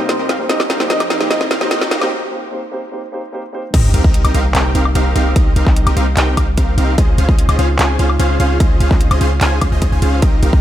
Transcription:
Already playing: C3 G3 A#3 D#4, riser
0.00 C2 A#3 C4 D#4 G4 A#4 C5 D#5
0.09 C5, snare, closed hi-hat
0.19 C2 C4 D#4 G4 A#4 D#5
0.29 C2 C4 D#4 G4 A#4 F5, snare, closed hi-hat
0.38 A#3 C4 D#4 G4 C5
0.49 F3 A#3 C4 D#4 G4 G#4 A#4 C5 D#5, snare, closed hi-hat
0.60 snare, high woodblock
0.70 F1 C4 D#4 G4 A#4 F5, snare, closed hi-hat
0.79 F1 A#3 C4 D#4 G4 A#4 C5 D#5, snare
0.89 F1 A#3 C4 D#4 G4 A#4 C5 D#5, snare, closed hi-hat
1.00 snare, closed hi-hat, high woodblock
1.10 C4 D#4 G4 A#4 F5, snare, closed hi-hat
1.20 A#3 C4 D#4 G4 A#4 C5 D#5, snare
1.30 A#3 C4 D#4 G4 A#4 C5 D#5, snare, closed hi-hat
1.41 snare
1.51 F1 C4 D#4 G4 A#4 F5, snare, closed hi-hat
1.60 F1 A#3 C4 D#4 G4 A#4 C5 D#5, snare
1.70 F1 A#3 C4 D#4 G4 A#4 D#5, snare, closed hi-hat
1.81 snare
1.91 F1 C4 D#4 G4 A#4 F5, snare, closed hi-hat
2.01 F1 A#3 C4 D#4 G4 A#4 C5 D#5, snare, high woodblock
2.11 A#3 C4 D#4 G4 C5
2.31 A#3 C4 D#4 G4 C5
2.51 A#3 C4 D#4 G4 C5
2.71 A#3 C4 D#4 G4 C5
2.92 A#3 C4 D#4 G4 C5
3.12 A#3 C4 D#4 G4 C5
3.32 A#3 C4 D#4 G4 C5
3.53 A#3 C4 D#4 G4 C5
3.74 C2 C3 G3 A#3 C4 D#4 G4 A#4 D#5, kick, closed hi-hat, crash, ride, sub drop
3.94 C2 C4 D#4 G4 A#4 F5, closed hi-hat
4.04 C2 C4 D#4 G4 A#4, kick
4.14 closed hi-hat
4.24 C2 C4 D#4 G4 A#4 D#5, closed hi-hat, high woodblock
4.34 C2 C4 D#4 G4 A#4 F5, closed hi-hat
4.55 C2 C4 D#4 G4 A#4 G5, clap, closed hi-hat, ride
4.75 C2 C4 D#4 G4 A#4 F5, closed hi-hat
4.85 high woodblock
4.95 C2 C4 D#4 G4 A#4 F5, closed hi-hat
5.16 C2 C4 D#4 G4 A#4 F5, closed hi-hat
5.36 C2 C4 D#4 G4 A#4 D#5, kick, closed hi-hat, ride
5.56 C2 C4 D#4 G4 A#4 F5, closed hi-hat
5.67 C2 C4 D#4 D#5, kick, clap
5.76 closed hi-hat
5.87 C2 C4 D#4 G4 A#4 D#5, closed hi-hat, high woodblock
5.97 C2 C4 D#4 G4 A#4 F5, closed hi-hat
6.17 C2 C4 D#4 G4 A#4 G5, clap, closed hi-hat, ride
6.37 C2 C4 D#4 G4 A#4 F5, kick, closed hi-hat, high woodblock
6.57 C2 C4 D#4 G4 A#4 F5, kick, closed hi-hat
6.78 C2 C4 D#4 G4 A#4 F5, closed hi-hat
6.98 C#2 C#3 C4 C#4 D#4 F4 G#4 C5 D#5, kick, closed hi-hat, ride
7.18 C#2 C#4 F4 G#4 C5 F5, closed hi-hat
7.29 C#2 F4 G#4 C5 D#5, kick
7.39 closed hi-hat
7.49 C#2 C#4 F4 G#4 C5 D#5, closed hi-hat, high woodblock
7.59 C#2 C#4 F4 G#4 C5 F5, closed hi-hat
7.79 C#2 C#4 F4 G#4 C5 G#5, clap, closed hi-hat, ride
7.99 C#2 C#4 F4 G#4 C5 F5, closed hi-hat
8.10 high woodblock
8.20 C#2 C#4 F4 G#4 C5 F5, closed hi-hat
8.40 C#2 C#4 F4 G#4 C5 F5, closed hi-hat
8.60 C#2 C#4 F4 G#4 C5 D#5, kick, closed hi-hat, ride
8.80 C#2 C#4 F4 G#4 C5 F5, closed hi-hat
8.91 C#2 C#4 F4 G#4, kick, clap
9.01 closed hi-hat
9.11 C#2 C#4 F4 G#4 C5 D#5, closed hi-hat, high woodblock
9.21 C#2 C#4 F4 G#4 C5 F5, closed hi-hat
9.41 C#2 C#4 F4 G#4 C5 G#5, clap, closed hi-hat, ride
9.61 C#2 C#4 F4 G#4 C5 F5, kick, closed hi-hat, high woodblock
9.72 C#2 C#4 F4 G#4 C5 D#5
9.82 C#2 C#4 F4 G#4 C5 D#5, kick, closed hi-hat
9.92 C#2 C#4 F4 G#4 C5 G#5
10.02 C#2 C#4 F4 G#4 C5 F5, closed hi-hat
10.22 C2 C3 G3 A#3 C4 D#4 G4 A#4 D#5, kick, closed hi-hat, ride
10.43 C2 C4 D#4 G4 A#4 F5, closed hi-hat
10.53 C2 C4 D#4 G4 A#4, kick

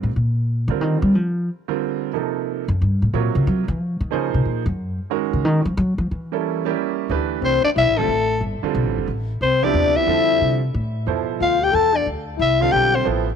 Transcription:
0.03 A2
0.16 A#2
0.68 D3 G3 C4 F4 A#4
0.81 D#3
1.02 G3
1.15 F3
1.68 D3 G3 C4 F4 A#4
2.13 C3 F3 A#3 D#4 A4
2.68 F#2
2.82 G2
3.02 A2
3.13 A#2 C3 F#3 F4 A#4 C#5
3.35 C#3
3.47 F#3
3.68 E3
3.80 F3
4.00 D#3
4.11 C#3 F3 A#3 D#4 G#4 C5
4.34 C3
4.45 A#2
4.66 F#2
5.10 D#3 G#3 C#4 F#4 A#4
5.33 C#3
5.45 D#3
5.65 F3
5.77 F#3
5.98 F3
6.11 E3
6.32 G3 A#3 C#4 E4 A4
6.65 G3 A#3 C#4 E4 G4
7.09 D2 E3 A3 D4 G4 B4
7.42 C2 C4 C5
7.64 D4 D5, muted upright bass stroke
7.76 B1 E4 E5
7.87 A1
7.97 F1 D3 G3 A3 C4 F4 A4
8.07 A1
8.41 G1
8.62 D3 G3 C4 F4 A4, muted upright bass stroke
8.74 B1
8.85 A1
8.98 F1
9.07 A1
9.41 C2 C4 C5
9.63 C3 F3 B3 D4 E4 G4 D5
9.74 E2
9.86 D2
9.96 C2 E4 E5
10.07 F2 D3 F3 G3 C4 A4
10.41 C3
10.74 A2
11.06 F2 B2 F3 E4 A4 C5
11.40 D2 F4 F5
11.63 G4 G5
11.72 E2 A4 A5
11.94 D4 D5
12.06 D2
12.38 C2 E4 E5
12.60 D3 G3 C4 F4 A4 F5
12.71 B1 G4 G5
12.95 C4 C5
13.05 A1 F3 B3 E4 A4 C5

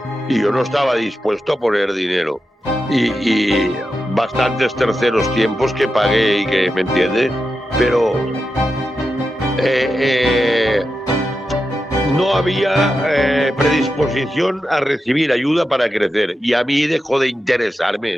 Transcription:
Already playing: G#4 D#5 C6
0.04 C3 D#4 C5 G#5
0.47 C3 D#4 C5 G#5
2.64 C2 C3 D#4 G4 C5 D#5 G5 C6
2.86 C3 D#4 C5 G5
3.08 C2 C3 C4 D#4 G4 D#5
3.29 C3 D#4 C5 G5
3.49 C2 C3 C4 D#4 C5 G5
3.71 C3 D#4 C5 G5
3.91 C2 C3 D#4 G4 D#5
4.33 C2 C3 D#4 C5 G5
4.75 C2 C3 D#4 G4 D#5
4.97 C3 D#4 C5 G5
5.18 C2 C3 D#4 C5 G5
5.39 C3 D#4 C5 G5
5.60 C2 C3 D#4 G4 D#5
5.81 C3 D#4 C5 G5
6.02 C2 C3 D#4 G4 C5 D#5 G5 C6
6.24 C3 D#4 C5 G5
6.45 C2 C3 C4 D#4 G4 D#5
6.66 C3 D#4 C5 G5
6.87 C2 C3 C4 D#4 C5 G5
7.08 C3 D#4 C5 G5
7.29 C2 C3 D#4 G4 D#5
7.71 C2 C3 D#4 C5 G5
8.13 C2 C3 D#4 G4 D#5
8.34 C3 D#4 C5 G5
8.55 C2 C3 D#4 C5 G5
8.76 C3 D#4 C5 G5
8.97 C2 C3 D#4 G4 D#5
9.18 C3 D#4 C5 G5
9.39 C2 C3 D4 G4 B4 D5 G5 B5
9.61 C3 D4 B4 G5
9.81 C2 C3 C4 D4 G4 D5
10.01 C3 D4 B4 G5
10.23 C2 C3 C4 D4 B4 G5
10.43 C3 D4 B4 G5
10.65 C2 C3 D4 G4 D5
11.07 C2 C3 D4 B4 G5
11.49 C2 C3 D4 G4 D5
11.70 C3 D4 B4 G5
11.90 C2 C3 D4 B4 G5
12.12 C3 D4 B4 G5
12.33 C2 C3 D4 G4 D5
12.54 C3 D4 B4 G5
12.75 C2 C3 D4 G4 B4 D5 G5 B5
12.96 C3 D4 B4 G5
13.17 C2 C3 C4 D4 G4 D5
13.37 C3 D4 B4 G5
13.58 C2 C3 C4 D4 B4 G5
13.79 C3 D4 B4 G5
13.99 C2 C3 D4 G4 D5

